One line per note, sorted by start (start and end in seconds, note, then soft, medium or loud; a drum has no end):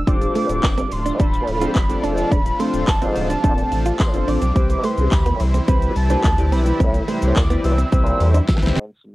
0.07 0.28 D1 loud
0.07 8.80 C3 medium
0.07 4.52 F3 medium
0.07 4.52 A3 medium
0.07 0.75 C4 medium
0.07 0.75 D4 medium
0.07 0.16 D4 medium
0.07 4.52 D4 medium
0.07 0.75 F4 medium
0.07 4.52 F4 medium
0.07 0.75 A4 medium
0.07 0.75 C5 medium
0.07 0.94 D6 loud
0.07 kick loud
0.07 closed hi-hat medium
0.07 shaker medium
0.21 muted clean electric guitar stroke soft
0.21 closed hi-hat medium
0.21 shaker medium
0.36 0.44 A3 medium
0.36 open hi-hat medium
0.36 shaker medium
0.49 0.60 D1 loud
0.49 closed hi-hat medium
0.49 shaker medium
0.63 0.84 F1 loud
0.63 kick loud
0.63 clap loud
0.63 closed hi-hat medium
0.63 tambourine loud
0.63 shaker medium
0.78 0.86 C4 medium
0.78 closed hi-hat medium
0.78 shaker medium
0.92 1.12 D1 medium
0.92 1.21 C6 loud
0.92 muted clean electric guitar stroke soft
0.92 open hi-hat medium
0.92 shaker medium
1.06 1.14 D4 medium
1.06 closed hi-hat medium
1.06 shaker medium
1.19 1.40 D1 loud
1.19 1.45 C4 medium
1.19 1.45 D4 medium
1.19 1.28 D4 medium
1.19 1.45 F4 medium
1.19 1.45 A4 medium
1.19 1.45 C5 medium
1.19 2.05 B5 loud
1.19 kick loud
1.19 closed hi-hat medium
1.19 shaker medium
1.34 closed hi-hat soft
1.34 shaker soft
1.47 1.68 D1 medium
1.47 muted clean electric guitar stroke soft
1.47 open hi-hat medium
1.47 shaker soft
1.61 1.78 C4 medium
1.61 1.78 D4 medium
1.61 1.78 F4 medium
1.61 1.70 F4 medium
1.61 1.79 A4 medium
1.61 1.79 C5 medium
1.61 closed hi-hat medium
1.61 shaker medium
1.75 1.96 F1 loud
1.75 kick loud
1.75 clap loud
1.75 closed hi-hat medium
1.75 tambourine medium
1.75 shaker medium
1.89 2.32 C4 medium
1.89 2.32 D4 medium
1.89 2.32 F4 medium
1.89 2.32 A4 medium
1.89 2.32 D5 medium
1.89 closed hi-hat medium
1.89 shaker medium
2.04 2.24 E1 medium
2.04 2.12 D4 medium
2.04 2.31 A5 medium
2.04 open hi-hat medium
2.04 shaker medium
2.18 closed hi-hat soft
2.18 shaker medium
2.32 2.52 D1 loud
2.32 2.40 D4 medium
2.32 2.61 B5 loud
2.32 kick loud
2.32 closed hi-hat medium
2.32 shaker medium
2.46 muted clean electric guitar stroke soft
2.46 closed hi-hat medium
2.46 shaker medium
2.59 2.68 A3 medium
2.59 2.85 C4 medium
2.59 2.85 D4 medium
2.59 2.85 F4 medium
2.59 2.85 A4 medium
2.59 2.85 C5 medium
2.59 2.89 C6 medium
2.59 open hi-hat medium
2.59 shaker medium
2.74 2.84 D1 loud
2.74 closed hi-hat medium
2.74 shaker medium
2.88 3.08 F1 medium
2.88 3.16 A5 medium
2.88 kick loud
2.88 clap loud
2.88 closed hi-hat medium
2.88 tambourine medium
2.88 shaker medium
3.01 3.27 C4 medium
3.01 3.10 C4 medium
3.01 3.27 D4 medium
3.01 3.27 F4 medium
3.01 3.27 A4 medium
3.01 3.27 C5 medium
3.01 closed hi-hat medium
3.01 shaker medium
3.16 3.36 D1 medium
3.16 4.02 A5 loud
3.16 muted clean electric guitar stroke soft
3.16 open hi-hat medium
3.16 shaker medium
3.30 3.38 D4 medium
3.30 closed hi-hat medium
3.30 shaker medium
3.43 3.64 D1 loud
3.43 3.86 C4 medium
3.43 3.86 D4 medium
3.43 3.52 D4 medium
3.43 3.86 F4 medium
3.43 3.86 A4 medium
3.43 3.86 C5 medium
3.43 kick loud
3.43 closed hi-hat medium
3.43 shaker medium
3.58 closed hi-hat soft
3.58 shaker soft
3.72 3.92 A1 medium
3.72 muted clean electric guitar stroke soft
3.72 open hi-hat medium
3.72 shaker soft
3.86 3.94 F4 medium
3.86 closed hi-hat medium
3.86 shaker medium
3.99 4.30 C6 medium
3.99 muted clean electric guitar stroke soft
3.99 kick loud
3.99 clap loud
3.99 closed hi-hat medium
3.99 tambourine loud
3.99 shaker medium
4.14 4.24 F1 loud
4.14 4.39 C4 medium
4.14 4.39 D4 medium
4.14 4.39 F4 medium
4.14 4.39 A4 medium
4.14 4.39 C5 medium
4.14 closed hi-hat medium
4.14 shaker medium
4.28 4.38 A1 loud
4.28 4.36 D4 medium
4.28 4.86 D6 loud
4.28 open hi-hat medium
4.28 shaker medium
4.42 4.52 B1 loud
4.42 4.50 C4 medium
4.42 closed hi-hat medium
4.42 shaker medium
4.56 4.76 C2 loud
4.56 8.80 E3 medium
4.56 8.80 G3 medium
4.56 5.24 C4 medium
4.56 8.80 C4 medium
4.56 4.64 C4 medium
4.56 5.24 E4 medium
4.56 8.80 E4 medium
4.56 5.24 G4 medium
4.56 5.24 B4 medium
4.56 5.24 C5 medium
4.56 kick loud
4.56 closed hi-hat medium
4.56 shaker medium
4.70 muted clean electric guitar stroke soft
4.70 closed hi-hat medium
4.70 shaker medium
4.84 4.93 A3 medium
4.84 5.14 C6 medium
4.84 open hi-hat medium
4.84 shaker medium
4.98 5.08 C2 loud
4.98 closed hi-hat medium
4.98 shaker medium
5.12 5.32 D2 medium
5.12 5.42 B5 medium
5.12 kick loud
5.12 clap loud
5.12 closed hi-hat medium
5.12 tambourine medium
5.12 shaker medium
5.26 5.34 B3 medium
5.26 closed hi-hat medium
5.26 shaker medium
5.40 5.60 C2 loud
5.40 5.68 C6 medium
5.40 muted clean electric guitar stroke soft
5.40 open hi-hat medium
5.40 shaker medium
5.54 5.63 C4 medium
5.54 closed hi-hat medium
5.54 shaker medium
5.68 5.88 C2 loud
5.68 5.93 C4 medium
5.68 5.77 C4 medium
5.68 5.93 E4 medium
5.68 5.94 G4 medium
5.68 5.94 B4 medium
5.68 5.94 C5 medium
5.68 5.94 B5 medium
5.68 kick loud
5.68 closed hi-hat medium
5.68 shaker medium
5.82 closed hi-hat soft
5.82 shaker soft
5.96 6.16 C2 medium
5.96 6.54 A5 medium
5.96 muted clean electric guitar stroke soft
5.96 open hi-hat medium
5.96 shaker soft
6.10 6.27 C4 medium
6.10 6.19 D4 medium
6.10 6.27 E4 medium
6.10 6.27 G4 medium
6.10 6.27 B4 medium
6.10 6.27 C5 medium
6.10 closed hi-hat medium
6.10 shaker medium
6.24 6.54 D2 loud
6.24 kick loud
6.24 clap loud
6.24 closed hi-hat medium
6.24 tambourine medium
6.24 shaker medium
6.38 6.81 C4 medium
6.38 6.81 E4 medium
6.38 6.81 G4 medium
6.38 6.81 B4 medium
6.38 6.81 D5 medium
6.38 closed hi-hat medium
6.38 shaker medium
6.52 6.72 B1 loud
6.52 6.61 C4 medium
6.52 7.10 B5 medium
6.52 open hi-hat medium
6.52 shaker medium
6.66 closed hi-hat soft
6.66 shaker medium
6.80 7.00 C2 loud
6.80 6.89 C4 medium
6.80 kick loud
6.80 closed hi-hat medium
6.80 shaker medium
6.94 muted clean electric guitar stroke soft
6.94 closed hi-hat medium
6.94 shaker medium
7.08 7.17 A3 medium
7.08 7.34 C4 medium
7.08 7.34 E4 medium
7.08 7.34 G4 medium
7.08 7.34 B4 medium
7.08 7.34 C5 medium
7.08 7.38 C6 medium
7.08 open hi-hat medium
7.08 shaker medium
7.22 7.32 C2 loud
7.22 closed hi-hat medium
7.22 shaker medium
7.36 7.56 D2 loud
7.36 7.64 D6 medium
7.36 kick loud
7.36 clap loud
7.36 closed hi-hat medium
7.36 tambourine medium
7.36 shaker medium
7.50 7.59 B3 medium
7.50 7.76 C4 medium
7.50 7.76 E4 medium
7.50 7.76 G4 medium
7.50 7.76 B4 medium
7.50 7.76 D5 medium
7.50 closed hi-hat medium
7.50 shaker medium
7.64 7.85 C2 loud
7.64 8.73 E6 medium
7.64 muted clean electric guitar stroke soft
7.64 open hi-hat medium
7.64 shaker medium
7.78 7.87 C4 medium
7.78 closed hi-hat medium
7.78 shaker medium
7.92 8.13 C2 loud
7.92 8.35 C4 medium
7.92 8.01 C4 medium
7.92 8.35 E4 medium
7.92 8.35 G4 medium
7.92 8.35 B4 medium
7.92 8.35 C5 medium
7.92 kick loud
7.92 closed hi-hat medium
7.92 shaker medium
8.06 closed hi-hat soft
8.06 shaker soft
8.20 8.40 E2 medium
8.20 muted clean electric guitar stroke soft
8.20 open hi-hat medium
8.20 shaker soft
8.34 8.43 D4 medium
8.34 closed hi-hat medium
8.34 shaker medium
8.48 muted clean electric guitar stroke soft
8.48 kick loud
8.48 snare medium
8.48 closed hi-hat medium
8.48 tambourine medium
8.48 shaker medium
8.58 snare medium
8.62 8.72 C2 loud
8.62 8.80 C4 loud
8.62 8.80 E4 medium
8.62 8.80 G4 medium
8.62 8.80 B4 medium
8.62 8.80 C5 loud
8.62 closed hi-hat medium
8.62 shaker medium
8.67 snare medium
8.76 8.80 E1 medium
8.76 8.80 C4 medium
8.76 snare medium
8.76 open hi-hat medium
8.76 shaker medium